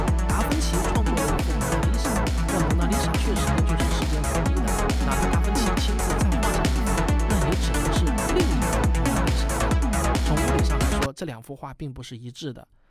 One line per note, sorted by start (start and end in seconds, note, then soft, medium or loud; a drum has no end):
0.00 0.92 F#3 medium
0.00 0.94 D4 medium
0.00 4.42 E4 medium
0.00 2.67 A4 medium
0.08 0.10 E3 medium
0.08 kick loud
0.08 closed hi-hat medium
0.19 0.23 F#3 medium
0.19 closed hi-hat medium
0.30 0.38 F#1 medium
0.30 kick medium
0.30 open hi-hat loud
0.40 0.49 F#1 medium
0.40 0.45 E3 loud
0.40 closed hi-hat medium
0.51 0.58 D4 loud
0.51 kick loud
0.51 snare loud
0.51 closed hi-hat medium
0.62 0.65 E3 medium
0.62 closed hi-hat medium
0.73 0.82 F#1 medium
0.73 0.76 E3 medium
0.73 open hi-hat medium
0.84 0.93 F#1 medium
0.84 0.89 F#3 medium
0.84 closed hi-hat medium
0.95 6.17 C#3 medium
0.95 2.69 B3 medium
0.95 kick loud
0.95 closed hi-hat medium
1.06 1.11 E3 loud
1.06 closed hi-hat medium
1.06 mid tom medium
1.17 1.25 A1 medium
1.17 1.24 C#4 loud
1.17 open hi-hat loud
1.28 1.36 E1 medium
1.28 1.31 E3 medium
1.28 closed hi-hat medium
1.39 1.42 E3 medium
1.39 kick loud
1.39 snare loud
1.39 closed hi-hat medium
1.50 1.55 A3 medium
1.50 closed hi-hat soft
1.50 mid tom medium
1.61 1.69 A1 medium
1.61 open hi-hat medium
1.72 1.80 A1 medium
1.72 1.76 E3 loud
1.72 closed hi-hat soft
1.83 1.90 C#4 loud
1.83 kick loud
1.83 closed hi-hat medium
1.94 1.97 E3 medium
1.94 closed hi-hat medium
2.05 2.13 A1 medium
2.05 2.08 E3 medium
2.05 open hi-hat loud
2.05 mid tom medium
2.16 2.24 A1 medium
2.16 2.20 A3 medium
2.16 closed hi-hat soft
2.27 kick loud
2.27 snare loud
2.27 closed hi-hat medium
2.38 2.42 E3 loud
2.38 closed hi-hat soft
2.49 2.57 A1 medium
2.49 2.55 C#4 loud
2.49 open hi-hat loud
2.59 2.68 A1 medium
2.59 2.62 E3 medium
2.59 closed hi-hat medium
2.70 2.73 E3 medium
2.70 4.44 G#3 medium
2.70 4.44 G#4 medium
2.70 kick loud
2.70 closed hi-hat medium
2.81 2.86 G#3 medium
2.81 closed hi-hat soft
2.81 mid tom medium
2.92 3.01 C#2 medium
2.92 open hi-hat loud
3.03 3.12 B1 medium
3.03 3.08 E3 loud
3.03 closed hi-hat soft
3.14 3.21 E4 loud
3.14 kick loud
3.14 snare loud
3.14 closed hi-hat medium
3.25 3.28 E3 medium
3.25 closed hi-hat soft
3.25 mid tom medium
3.36 3.44 C#2 loud
3.36 3.39 E3 medium
3.36 open hi-hat medium
3.47 3.55 C#2 medium
3.47 3.52 G#3 medium
3.47 closed hi-hat soft
3.58 kick loud
3.58 closed hi-hat medium
3.69 3.74 E3 loud
3.69 closed hi-hat soft
3.80 3.88 C#2 medium
3.80 3.87 E4 loud
3.80 kick medium
3.80 snare medium
3.80 open hi-hat loud
3.91 3.99 G#1 medium
3.91 3.94 E3 medium
3.91 closed hi-hat soft
4.02 4.05 E3 medium
4.02 kick loud
4.02 snare loud
4.02 closed hi-hat medium
4.13 4.17 G#3 medium
4.13 closed hi-hat soft
4.24 4.32 C#2 medium
4.24 open hi-hat medium
4.35 4.43 G#1 medium
4.35 4.39 E3 loud
4.35 closed hi-hat soft
4.46 6.19 A3 medium
4.46 4.52 C#4 loud
4.46 6.19 F#4 medium
4.46 6.19 G#4 medium
4.46 kick loud
4.46 closed hi-hat medium
4.57 4.59 F#3 medium
4.57 closed hi-hat soft
4.57 mid tom medium
4.68 4.76 F#1 medium
4.68 4.70 F#3 medium
4.68 open hi-hat loud
4.78 4.87 E1 medium
4.78 4.83 G#3 medium
4.78 closed hi-hat soft
4.90 kick loud
4.90 snare loud
4.90 closed hi-hat medium
5.00 5.05 F#3 loud
5.00 closed hi-hat soft
5.00 mid tom medium
5.11 5.20 F#1 medium
5.11 5.18 C#4 loud
5.11 open hi-hat medium
5.22 5.31 F#1 medium
5.22 5.25 F#3 medium
5.22 closed hi-hat soft
5.33 5.36 F#3 medium
5.33 kick loud
5.33 closed hi-hat medium
5.44 5.49 G#3 medium
5.44 closed hi-hat soft
5.55 5.63 F#1 medium
5.55 open hi-hat loud
5.55 mid tom medium
5.66 5.74 F#1 medium
5.66 5.71 F#3 loud
5.66 closed hi-hat soft
5.77 5.84 C#4 loud
5.77 kick loud
5.77 snare loud
5.77 closed hi-hat medium
5.88 5.91 F#3 medium
5.88 closed hi-hat soft
5.99 6.07 F#1 medium
5.99 6.02 F#3 medium
5.99 open hi-hat medium
6.10 6.18 F#1 medium
6.10 6.14 G#3 medium
6.10 closed hi-hat soft
6.21 7.94 D3 medium
6.21 7.94 F#3 medium
6.21 9.68 E4 medium
6.21 9.68 A4 medium
6.21 kick loud
6.21 closed hi-hat medium
6.32 6.36 E3 loud
6.32 closed hi-hat medium
6.32 mid tom medium
6.43 6.51 F#1 medium
6.43 6.50 D4 loud
6.43 open hi-hat loud
6.54 6.62 E1 medium
6.54 6.56 E3 medium
6.54 closed hi-hat medium
6.65 6.67 E3 medium
6.65 kick loud
6.65 snare loud
6.65 closed hi-hat medium
6.76 6.80 F#3 medium
6.76 closed hi-hat medium
6.76 mid tom medium
6.87 6.95 F#1 medium
6.87 open hi-hat medium
6.98 7.06 F#1 medium
6.98 7.02 E3 loud
6.98 closed hi-hat medium
7.08 7.15 D4 loud
7.08 kick loud
7.08 closed hi-hat medium
7.19 7.22 E3 medium
7.19 closed hi-hat medium
7.30 7.39 F#1 loud
7.30 7.33 E3 medium
7.30 kick medium
7.30 open hi-hat loud
7.41 7.50 F#1 medium
7.41 7.46 F#3 medium
7.41 closed hi-hat medium
7.52 kick loud
7.52 snare loud
7.52 closed hi-hat medium
7.63 7.68 E3 loud
7.63 closed hi-hat medium
7.74 7.82 F#1 medium
7.74 7.81 D4 loud
7.74 open hi-hat medium
7.85 7.93 F#1 medium
7.85 7.88 E3 medium
7.85 closed hi-hat medium
7.96 11.06 C#3 medium
7.96 7.99 E3 medium
7.96 9.70 B3 medium
7.96 kick loud
7.96 closed hi-hat medium
8.07 8.11 A3 medium
8.07 closed hi-hat medium
8.07 mid tom medium
8.18 8.26 A1 medium
8.18 open hi-hat loud
8.29 8.37 E1 medium
8.29 8.33 E3 loud
8.29 closed hi-hat medium
8.40 8.47 C#4 loud
8.40 kick loud
8.40 snare loud
8.40 closed hi-hat medium
8.51 8.54 E3 medium
8.51 closed hi-hat medium
8.51 mid tom medium
8.62 8.70 A1 medium
8.62 8.64 E3 medium
8.62 open hi-hat medium
8.73 8.81 A1 medium
8.73 8.77 A3 medium
8.73 closed hi-hat medium
8.84 kick loud
8.84 closed hi-hat medium
8.94 8.99 E3 loud
8.94 closed hi-hat medium
9.05 9.14 A1 medium
9.05 9.12 C#4 loud
9.05 open hi-hat loud
9.05 mid tom medium
9.16 9.25 A1 medium
9.16 9.19 E3 medium
9.16 closed hi-hat medium
9.27 9.30 E3 medium
9.27 kick loud
9.27 snare loud
9.27 closed hi-hat medium
9.38 9.43 A3 medium
9.38 closed hi-hat medium
9.49 9.58 A1 loud
9.49 open hi-hat medium
9.60 9.69 A1 medium
9.60 9.65 E3 loud
9.60 closed hi-hat medium
9.71 11.06 G#3 medium
9.71 9.78 E4 loud
9.71 11.06 E4 medium
9.71 11.06 G#4 medium
9.71 kick loud
9.71 closed hi-hat medium
9.82 9.85 E3 medium
9.82 closed hi-hat medium
9.82 mid tom medium
9.93 10.01 C#2 medium
9.93 9.96 E3 medium
9.93 open hi-hat loud
10.04 10.12 B1 medium
10.04 10.09 G#3 medium
10.04 closed hi-hat medium
10.15 kick loud
10.15 snare loud
10.15 closed hi-hat loud
10.26 10.30 E3 loud
10.26 closed hi-hat medium
10.26 mid tom medium
10.37 10.45 C#2 loud
10.37 10.44 E4 loud
10.37 open hi-hat medium
10.48 10.56 C#2 medium
10.48 10.51 E3 medium
10.48 closed hi-hat medium
10.59 10.62 E3 medium
10.59 kick loud
10.59 closed hi-hat medium
10.70 10.74 G#3 medium
10.70 closed hi-hat medium
10.81 10.89 C#2 medium
10.81 10.85 C#4 medium
10.81 kick medium
10.81 snare medium
10.81 open hi-hat loud
10.92 11.00 C#2 medium
10.92 10.96 G#3 loud
10.92 closed hi-hat medium
11.03 11.06 E3 loud
11.03 kick loud
11.03 snare loud
11.03 clap loud
11.03 closed hi-hat loud